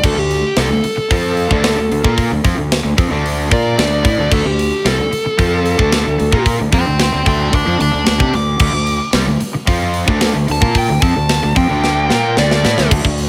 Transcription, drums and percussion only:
0.04 kick, crash
0.31 open hi-hat
0.56 snare, open hi-hat
0.84 open hi-hat
1.11 kick, open hi-hat
1.37 open hi-hat
1.51 kick
1.64 snare, open hi-hat
1.92 open hi-hat
2.04 kick
2.18 kick, open hi-hat
2.45 kick, open hi-hat
2.72 snare, open hi-hat
2.98 kick, open hi-hat
3.26 open hi-hat
3.51 kick
3.79 snare, open hi-hat
4.05 kick, open hi-hat
4.32 kick, crash
4.59 open hi-hat
4.86 snare, open hi-hat
5.13 open hi-hat
5.39 kick, open hi-hat
5.66 open hi-hat
5.79 kick
5.92 snare, open hi-hat
6.20 open hi-hat
6.32 kick
6.46 kick, open hi-hat
6.72 kick, open hi-hat
6.99 snare, open hi-hat
7.26 kick, open hi-hat
7.53 kick, open hi-hat
7.80 open hi-hat
8.06 snare, open hi-hat
8.20 kick
8.34 open hi-hat
8.59 kick, crash
8.87 open hi-hat
9.13 snare, open hi-hat
9.40 open hi-hat
9.67 kick, open hi-hat
9.94 open hi-hat
10.08 kick
10.21 snare, open hi-hat
10.48 open hi-hat
10.62 kick
10.75 kick, open hi-hat
11.02 kick, open hi-hat
11.29 snare, open hi-hat
11.56 kick, open hi-hat
11.84 snare
12.10 snare
12.37 snare
12.51 snare
12.65 snare
12.78 snare
12.91 kick, crash
13.05 kick
13.18 open hi-hat

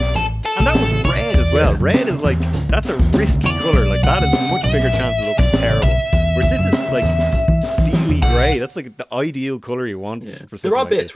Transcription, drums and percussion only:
0.00 snare
0.14 closed hi-hat, muted conga, low conga
0.43 closed hi-hat
0.60 kick, snare, closed hi-hat
0.74 snare, closed hi-hat, muted conga
0.92 high conga
1.04 kick, closed hi-hat, high conga
1.34 kick, closed hi-hat
1.64 kick, closed hi-hat, muted conga, high conga
1.80 high conga
1.93 snare, closed hi-hat, muted conga
2.10 high conga
2.24 snare, closed hi-hat, muted conga, low conga
2.40 snare
2.53 closed hi-hat, muted conga, low conga
2.69 kick
2.83 snare, closed hi-hat
2.99 kick, snare, closed hi-hat
3.13 snare, closed hi-hat
3.29 kick, high conga
3.43 closed hi-hat, high conga
3.60 snare
3.73 kick, closed hi-hat, muted conga
4.03 kick, closed hi-hat, high conga
4.19 high conga
4.32 snare, closed hi-hat, muted conga
4.49 high conga
4.63 closed hi-hat, low conga
4.79 snare, closed hi-hat
4.93 closed hi-hat, muted conga, low conga
5.22 closed hi-hat
5.39 kick, snare
5.52 snare, closed hi-hat
5.70 high conga
5.82 kick, closed hi-hat, high conga
6.13 kick, closed hi-hat, muted conga
6.42 kick, closed hi-hat, muted conga, high conga
6.58 high conga
6.72 snare, closed hi-hat
6.88 high conga
7.02 snare, closed hi-hat, high conga, low conga
7.19 snare
7.32 kick, closed hi-hat, low conga
7.48 kick
7.61 snare, open hi-hat
7.78 kick, snare, closed hi-hat
7.93 snare, muted conga
8.09 high conga
8.22 kick, crash, high conga

